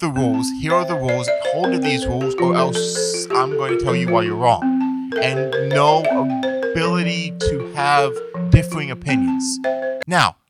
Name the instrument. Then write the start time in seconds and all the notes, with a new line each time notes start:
balafon
0.16 C4
0.34 A5
0.70 C5 E5 G5
0.90 C5
1.08 C5 D5
1.27 D5 E5
1.45 C5 F5
1.64 C4 A#4
1.83 A4 G5
2.02 C5
2.21 G4
2.38 F3 F4
2.58 A4 D5
2.75 A4
2.95 A4 C5
3.14 F4
3.30 F4 G4
3.51 A4
3.69 F4 A#4
3.87 F3 A4
4.07 F4 C5
4.26 F4
4.62 C4
4.81 A5
5.12 A4 A#4
5.18 E5 G5
5.33 G4 C5
5.53 A#4 C5
5.71 C5 E5
5.87 D5
5.92 F4
6.05 E5
6.11 C4
6.30 G5
6.43 C5
6.48 C5
6.63 A#4
6.82 F3 A4
7.03 D5
7.41 A4 C5
7.60 F4
7.78 F4
7.97 A4
8.16 A#4
8.34 F3
8.53 C5
8.72 F4
9.09 C4
9.28 A5
9.64 C5 E5 G5
9.82 C5